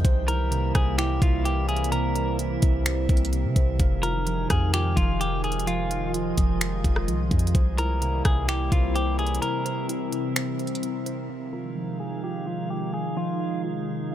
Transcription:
Already playing: ambient pad C3
0.04 808-style bass C2, ambient pad E3 G3 A#3 E4, synth texture C4 A#4 E5, synth keys C5, kick, closed hi-hat
0.28 synth keys E4, clean electric guitar A#4, closed hi-hat
0.51 synth keys C3, closed hi-hat
0.75 808-style bass C2, clean electric guitar G#4, synth keys C5, kick, cross-stick, closed hi-hat
0.98 synth keys E4, clean electric guitar G4, finger snap, closed hi-hat
1.22 808-style bass C2, synth keys C3, clean electric guitar F4, kick, closed hi-hat
1.45 clean electric guitar G4, synth keys C5, closed hi-hat
1.69 clean electric guitar G#4, closed hi-hat
1.76 closed hi-hat
1.84 closed hi-hat
1.92 synth keys C3, clean electric guitar A#4, closed hi-hat
2.15 synth keys C5, closed hi-hat
2.39 synth keys E4, closed hi-hat
2.62 808-style bass C2, synth keys C3, kick, closed hi-hat
2.86 synth keys C5, finger snap, closed hi-hat
3.09 808-style bass C2, kick, closed hi-hat
3.17 closed hi-hat
3.25 closed hi-hat
3.33 synth keys C3, closed hi-hat
3.44 808-style bass C3
3.56 808-style bass C2, synth keys C5, kick, closed hi-hat
3.79 808-style bass F1, ambient pad D#3 F3 G#3 D#4, synth texture D#4 G#4 F5, synth keys F5, kick, closed hi-hat
4.03 synth keys F4, clean electric guitar A#4, closed hi-hat
4.27 synth keys F3, closed hi-hat
4.50 808-style bass F2, clean electric guitar G#4, synth keys F5, kick, cross-stick, closed hi-hat
4.74 synth keys F4, clean electric guitar G4, finger snap, closed hi-hat
4.96 808-style bass F1, synth keys F3, clean electric guitar F4, kick, closed hi-hat
5.20 clean electric guitar G4, synth keys F5, closed hi-hat
5.44 clean electric guitar G#4, closed hi-hat
5.52 closed hi-hat
5.59 closed hi-hat
5.67 synth keys F3, ambient pad F4, clean electric guitar F4, synth texture D#5, closed hi-hat
5.90 synth keys F5, closed hi-hat
6.14 synth keys F4, closed hi-hat
6.37 808-style bass F1, synth keys F3, kick, closed hi-hat
6.61 synth keys F5, finger snap, closed hi-hat
6.84 808-style bass F1, kick, closed hi-hat
6.96 cross-stick
7.08 808-style bass C2, synth keys F3, closed hi-hat
7.31 808-style bass F2, synth keys F5, kick, closed hi-hat
7.39 closed hi-hat
7.47 closed hi-hat
7.55 808-style bass C2, ambient pad C3 E3 G3 A#3 E4, synth texture C4 A#4 E5, synth keys C5, kick, closed hi-hat
7.78 synth keys E4, clean electric guitar A#4, closed hi-hat
8.02 synth keys C3, closed hi-hat
8.25 808-style bass C2, clean electric guitar G#4, synth keys C5, kick, cross-stick, closed hi-hat
8.48 synth keys E4, clean electric guitar G4, finger snap, closed hi-hat
8.72 808-style bass C2, synth keys C3, clean electric guitar F4, kick, closed hi-hat
8.95 clean electric guitar G4, synth keys C5, closed hi-hat
9.19 clean electric guitar G#4, closed hi-hat
9.27 closed hi-hat
9.35 closed hi-hat
9.42 synth keys C3, ambient pad C4, clean electric guitar A#4, closed hi-hat
9.65 synth keys C5, closed hi-hat
9.89 synth keys E4, closed hi-hat
10.12 synth keys C3, closed hi-hat
10.36 synth keys C5, finger snap, closed hi-hat
10.59 closed hi-hat
10.67 closed hi-hat
10.75 closed hi-hat
10.83 synth keys C3, closed hi-hat
11.06 synth keys C5, closed hi-hat
11.29 ambient pad C3 D#3 F3 G#3 D#4, synth texture D#4 G#4 F5, synth keys F5
11.53 synth keys F4, clean electric guitar A#4
11.77 synth keys F3
12.00 clean electric guitar G#4, synth keys F5
12.23 synth keys F4, clean electric guitar G4
12.46 synth keys F3, clean electric guitar F4
12.70 clean electric guitar G4, synth keys F5
12.94 clean electric guitar G#4
13.16 synth keys F3, clean electric guitar F4
13.40 synth keys F5
13.64 synth keys F4
13.87 synth keys F3
14.11 synth keys F5

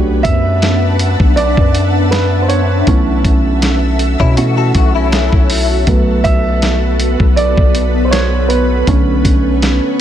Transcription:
Already playing: 808-style bass B1, grand piano A3 D4 F#4 G4, ambient pad B3 D4 B4 E5 F#5 A5
0.23 808-style bass F#2, grand piano E5, kick, closed hi-hat
0.62 snare, closed hi-hat
0.99 closed hi-hat
1.20 808-style bass B1, kick
1.36 grand piano D5, closed hi-hat
1.57 808-style bass F#2, kick
1.75 closed hi-hat
2.11 grand piano B4, snare, closed hi-hat
2.42 grand piano C5
2.48 grand piano C#5, closed hi-hat
2.87 808-style bass B1, grand piano E3 A3 C#4, ambient pad F#4 A4 E5, kick, closed hi-hat
3.25 808-style bass B1, kick, closed hi-hat
3.62 snare, closed hi-hat
3.99 closed hi-hat
4.20 808-style bass B2, clean electric guitar C#4 E4, kick
4.37 grand piano E3 A3 C#4, clean electric guitar F#4, closed hi-hat
4.57 clean electric guitar F#4 A4
4.75 808-style bass B1, clean electric guitar F#4, kick, closed hi-hat
4.95 clean electric guitar C#4 E4
5.12 snare, closed hi-hat
5.32 808-style bass B1, kick
5.50 open hi-hat
5.87 808-style bass B1, grand piano F#3 A3 B3, ambient pad B3 B4, kick, closed hi-hat
6.24 808-style bass B1, grand piano E5, kick, closed hi-hat
6.62 snare, closed hi-hat
7.00 closed hi-hat
7.20 808-style bass B1, kick
7.36 grand piano D5, closed hi-hat
7.57 808-style bass B1, kick
7.75 closed hi-hat
8.05 grand piano C5
8.11 grand piano C#5, snare, closed hi-hat
8.48 grand piano B4, closed hi-hat
8.87 808-style bass B1, grand piano D3 A3 C#4, ambient pad C#5, kick, closed hi-hat
9.25 808-style bass B1, kick, closed hi-hat
9.62 snare, closed hi-hat

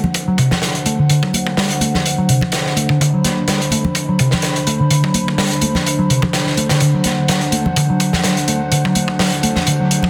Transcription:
Already playing: analog synth pad D3 D4 C5 F#5
0.04 low conga
0.14 kick, closed hi-hat
0.28 picked electric bass F#3
0.38 picked electric bass C3, kick, closed hi-hat
0.51 snare, low conga
0.62 snare, closed hi-hat
0.75 closed hi-hat
0.86 picked electric bass A3, closed hi-hat
0.99 picked electric bass D3
1.10 picked electric bass D3, closed hi-hat
1.23 picked electric bass F#3, kick
1.33 closed hi-hat, high conga
1.47 kick
1.57 picked electric bass G3, snare, open hi-hat
1.70 closed hi-hat
1.80 picked electric bass A3, closed hi-hat, high conga
1.95 snare, low conga
2.06 closed hi-hat
2.18 picked electric bass F#3
2.29 picked electric bass C3, closed hi-hat
2.41 kick, low conga
2.52 snare, closed hi-hat
2.66 snare
2.76 picked electric bass A3, closed hi-hat
2.89 picked electric bass D3, kick
3.00 picked electric bass D3, analog synth pad B5, kick, closed hi-hat
3.13 picked electric bass F#3
3.24 snare, closed hi-hat, high conga
3.48 picked electric bass G3, snare, closed hi-hat
3.62 closed hi-hat
3.71 picked electric bass A3, closed hi-hat, high conga
3.85 low conga
3.95 kick, closed hi-hat
4.09 picked electric bass F#3
4.19 picked electric bass C3, kick, closed hi-hat
4.31 snare, low conga
4.42 snare, closed hi-hat
4.56 closed hi-hat
4.67 picked electric bass A3, closed hi-hat
4.80 picked electric bass D3
4.91 picked electric bass D3, closed hi-hat
5.04 picked electric bass F#3, kick
5.14 closed hi-hat, high conga
5.28 kick
5.38 picked electric bass G3, snare, open hi-hat
5.51 closed hi-hat
5.61 picked electric bass A3, closed hi-hat, high conga
5.75 snare, low conga
5.86 closed hi-hat
5.99 picked electric bass F#3
6.10 picked electric bass C3, closed hi-hat
6.22 kick, low conga
6.33 snare, closed hi-hat
6.46 snare
6.57 picked electric bass A3, closed hi-hat
6.69 picked electric bass D3, snare, closed hi-hat
6.80 picked electric bass D3, analog synth pad F#5, kick, closed hi-hat, riser
6.94 picked electric bass F#3
7.04 snare, closed hi-hat, high conga
7.28 picked electric bass F#3, snare, closed hi-hat
7.41 closed hi-hat
7.52 picked electric bass A3, closed hi-hat, high conga
7.66 low conga
7.76 picked electric bass D3, kick, closed hi-hat
7.90 picked electric bass F#3
8.00 kick, closed hi-hat
8.13 snare, low conga
8.24 picked electric bass F#3, snare, closed hi-hat
8.37 closed hi-hat
8.48 picked electric bass A3, closed hi-hat
8.72 picked electric bass D3, closed hi-hat
8.85 picked electric bass F#3, kick
8.95 closed hi-hat, high conga
9.08 kick
9.19 picked electric bass F#3, snare, open hi-hat
9.32 closed hi-hat
9.43 picked electric bass A3, closed hi-hat, high conga
9.56 snare, low conga
9.67 picked electric bass D3, closed hi-hat
9.80 picked electric bass F#3
9.91 closed hi-hat
10.03 kick, low conga

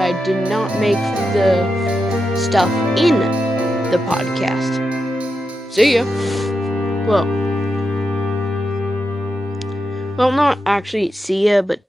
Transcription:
Already playing: harpsichord C3 C4 E4 G4, cello C3, trombone C4, viola E4, recorder D5
0.45 tambourine
0.68 harpsichord A2, cello A2, trombone C4, viola E4, recorder E5, tambourine
0.92 recorder G5, tambourine
1.13 harpsichord G2 A#3 D4 G4, cello G2, viola G4, recorder G5, tambourine
1.17 trombone A#3, recorder F5
1.87 recorder D5, tambourine
2.09 harpsichord A#3 D4 G4, trombone A#3, recorder A#4, tambourine
2.13 viola G4
2.35 tambourine
2.56 cello A2, harpsichord A2 C4 E4, trombone C4, tambourine
2.60 viola E4, recorder D5
2.64 recorder C5
2.84 recorder D5
3.04 harpsichord C4 E4
3.08 trombone C4, viola E4, recorder E5
3.33 tambourine
3.57 cello A#2, harpsichord A#2, recorder D5, tambourine
3.83 recorder A#4, tambourine
4.06 cello C3, harpsichord C3 C4 E4, trombone C4, viola E4, recorder C5
4.11 tambourine
4.91 tambourine
5.20 tambourine
5.49 tambourine
5.77 cello G2, harpsichord G2, trombone A#3, viola D4, recorder G4, tambourine
5.85 harpsichord G3
5.92 harpsichord A#3
5.99 harpsichord D4
6.06 harpsichord G4
6.13 harpsichord D5

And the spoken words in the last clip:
I did not make the stuff in the podcast. See ya. Well, well, not actually see ya, but